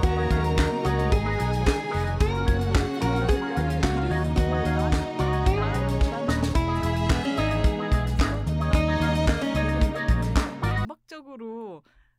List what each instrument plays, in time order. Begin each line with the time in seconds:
Already playing: string section C#3 F#3 A#3 D#4, violin section A#4 A#5
0.03 fingered electric bass D#2, resonator guitar played with a steel bar F#4, kick, closed hi-hat
0.16 clean electric guitar F#4 C#5 D#5
0.30 fingered electric bass D#2, clean electric guitar F#4 C#5 F5, kick, closed hi-hat
0.44 muted clean electric guitar stroke, closed hi-hat
0.58 muted clean electric guitar stroke, kick, snare, clap
0.71 muted clean electric guitar stroke
0.84 fingered electric bass C#2, clean electric guitar F#4 C#5 D#5, resonator guitar played with a steel bar F#4, closed hi-hat
0.98 clean electric guitar F#4 C#5 D#5, closed hi-hat
1.12 fingered electric bass G#1, string section B2 D#3 G#3, violin section G#4 G#5, resonator guitar played with a steel bar G#4, kick, closed hi-hat
1.25 clean electric guitar G#4 B4 D#5
1.37 fingered electric bass B1, clean electric guitar G#4 B4 D#5, closed hi-hat
1.51 muted clean electric guitar stroke, closed hi-hat
1.64 resonator guitar played with a steel bar G#4, muted clean electric guitar stroke, kick, snare, clap
1.77 muted clean electric guitar stroke
1.90 clean electric guitar G#4 B4 D#5, open hi-hat
1.94 fingered electric bass F1
2.04 clean electric guitar G#4 B4 D#5, closed hi-hat
2.19 fingered electric bass F#1, string section C#3 F#3 A#3 C#4, violin section F#4 F#5, resonator guitar played with a steel bar A#4, muted clean electric guitar stroke, kick, closed hi-hat
2.32 clean electric guitar C#4 F4 A#4, closed hi-hat
2.45 fingered electric bass F#1, clean electric guitar C#4 F4 C#5, kick, closed hi-hat
2.59 muted clean electric guitar stroke, closed hi-hat
2.73 resonator guitar played with a steel bar G#4, muted clean electric guitar stroke, kick, snare, clap
2.87 muted clean electric guitar stroke
3.00 fingered electric bass A#1, clean electric guitar C#4 F4 A#4, resonator guitar played with a steel bar A#4, closed hi-hat
3.13 clean electric guitar C#4 F4 A#4, closed hi-hat
3.28 resonator guitar played with a steel bar G#4, muted clean electric guitar stroke, kick, closed hi-hat
3.41 clean electric guitar C#4 F4 A#4
3.55 fingered electric bass D#2, clean electric guitar C#4 F4 A#4, violin section F4 F5, closed hi-hat
3.69 muted clean electric guitar stroke, closed hi-hat
3.82 fingered electric bass C#2, resonator guitar played with a steel bar F#4, muted clean electric guitar stroke, kick, snare, clap
3.96 clean electric guitar C#4 F4 A#4
4.10 fingered electric bass D#2, string section D#4, violin section D#4 D#5, clean electric guitar F#4 C#5 D#5, open hi-hat
4.24 muted clean electric guitar stroke, closed hi-hat
4.36 fingered electric bass D#2, resonator guitar played with a steel bar F#4, muted clean electric guitar stroke, kick, closed hi-hat
4.51 clean electric guitar F#4 C#5 D#5
4.65 fingered electric bass D#2, clean electric guitar F#4 C#5 F5, closed hi-hat
4.79 closed hi-hat
4.92 muted clean electric guitar stroke, kick, snare, clap
5.06 muted clean electric guitar stroke
5.19 fingered electric bass C#2, resonator guitar played with a steel bar F#4, clean electric guitar F#4 C#5 D#5, closed hi-hat
5.33 clean electric guitar F#4 C#5 D#5, closed hi-hat
5.46 fingered electric bass G#1, string section B2 D#3 G#3, violin section C#4 C#5, resonator guitar played with a steel bar G#4, muted clean electric guitar stroke, kick, closed hi-hat
5.61 clean electric guitar G#4 B4 D#5
5.73 fingered electric bass B1, clean electric guitar G#4 B4 D#5, closed hi-hat
5.88 muted clean electric guitar stroke, snare, closed hi-hat
6.01 kick, snare
6.15 muted clean electric guitar stroke
6.27 fingered electric bass D#1, clean electric guitar G#4 B4 D#5, snare
6.41 muted clean electric guitar stroke, snare
6.54 fingered electric bass E1, string section E3 G#3 B3 G#4, resonator guitar played with a steel bar E4, violin section G#4 E5, muted clean electric guitar stroke, kick, closed hi-hat
6.68 clean electric guitar E4 G#4 D#5
6.81 fingered electric bass E1, clean electric guitar E4 G#4 E5, closed hi-hat
6.96 muted clean electric guitar stroke, closed hi-hat
7.10 resonator guitar played with a steel bar B3, muted clean electric guitar stroke, kick, snare, clap
7.23 resonator guitar played with a steel bar C#4, muted clean electric guitar stroke
7.37 fingered electric bass G#1, resonator guitar played with a steel bar D#4, clean electric guitar E4 G#4 D#5, closed hi-hat
7.51 clean electric guitar E4 G#4 D#5, closed hi-hat
7.64 muted clean electric guitar stroke, kick, closed hi-hat
7.79 clean electric guitar E4 G#4 D#5
7.92 fingered electric bass B1, clean electric guitar E4 G#4 D#5, kick, closed hi-hat
8.07 snare, closed hi-hat
8.19 fingered electric bass G#1, clean electric guitar E4 G#4 D#5, kick, snare, clap
8.33 muted clean electric guitar stroke
8.45 fingered electric bass D#2, string section C#3 G3 A#3 D#4, violin section D#4 D#5, muted clean electric guitar stroke, closed hi-hat
8.60 clean electric guitar G4 C#5 D#5, closed hi-hat
8.73 fingered electric bass D#2, resonator guitar played with a steel bar D#4, kick, closed hi-hat
8.87 clean electric guitar G4 C#5 D#5
9.00 fingered electric bass D#2, clean electric guitar G4 C#5 F5, closed hi-hat
9.14 muted clean electric guitar stroke, closed hi-hat
9.27 resonator guitar played with a steel bar A#3, muted clean electric guitar stroke, kick, snare, clap
9.41 resonator guitar played with a steel bar C#4, muted clean electric guitar stroke
9.54 fingered electric bass C#2, resonator guitar played with a steel bar D#4, clean electric guitar G4 C#5 D#5, closed hi-hat
9.68 clean electric guitar G4 C#5 D#5, closed hi-hat
9.81 muted clean electric guitar stroke, kick, closed hi-hat
9.95 clean electric guitar G4 C#5 D#5, closed hi-hat
10.08 fingered electric bass A#1, clean electric guitar G4 C#5 D#5, kick, closed hi-hat
10.22 muted clean electric guitar stroke, snare, closed hi-hat
10.35 muted clean electric guitar stroke, kick, snare, clap
10.48 muted clean electric guitar stroke
10.62 fingered electric bass G#1, string section D#3 G#3 B3 F#4, clean electric guitar F#4 B4 D#5, violin section F#4 F#5, closed hi-hat
10.76 clean electric guitar F#4 B4 D#5, closed hi-hat